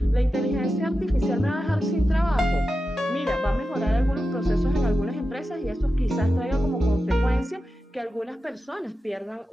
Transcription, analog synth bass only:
X:1
M:4/4
L:1/16
Q:"Swing 16ths" 1/4=102
K:Fphr
V:1 name="Analog synth bass" clef=bass
A,,,2 z A,,, z2 A,,, A,,, z A,, z A,, z B,,, A,,, G,,, | F,,,2 z F,,, z2 F,,, F,,, z2 A,,,2 z2 F,,, G,,, | F,,,2 z F,,, z2 F,,, F,,, F,,, z F,, z F,,, z _C,, z | B,,,2 z12 z2 |]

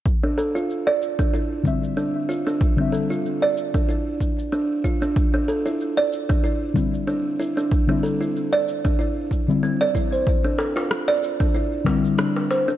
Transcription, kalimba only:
X:1
M:4/4
L:1/16
Q:"Swing 16ths" 1/4=94
K:C
V:1 name="Kalimba"
z D A F z d2 D E4 D z F D- | D D A F z d2 D E4 D z F D | z D A E z d2 D E4 D z E D- | D D A E z d2 D E z3 C d E c |
z D A F z d2 D E4 D z c D |]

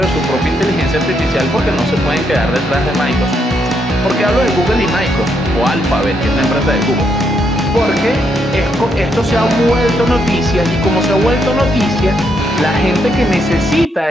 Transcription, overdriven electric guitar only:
X:1
M:4/4
L:1/8
Q:1/4=156
K:C#m
V:1 name="Overdriven electric guitar" clef=bass
[E,,B,,E,] [E,,B,,E,] [E,,B,,E,] [E,,B,,E,] [E,,B,,E,] [E,,B,,E,] [E,,B,,E,] [E,,B,,E,] | [F,,C,F,] [F,,C,F,] [F,,C,F,] [F,,C,F,] [F,,C,F,] [F,,C,F,] [F,,C,F,] [B,,F,B,] | [B,,F,B,] [B,,F,B,] [B,,F,B,] [B,,F,B,] [B,,F,B,] [B,,F,B,] [B,,F,B,] [F,,C,F,] | [F,,C,F,] [F,,C,F,] [F,,C,F,] [F,,C,F,] [F,,C,F,] [F,,C,F,] [F,,C,F,] [F,,C,F,] |
[C,,G,,C,]8 | [C,,G,,C,]8 | [E,,B,,E,]8 | [G,,D,G,]8 |
[C,,G,,C,]8 |]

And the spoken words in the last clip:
de su propia inteligencia artificial porque no se pueden quedar detrás de Microsoft. ¿Por qué hablo de Google y Microsoft o Alphabet, que es la empresa de Google? Porque esto se ha vuelto noticia y como se ha vuelto noticia, la gente que necesita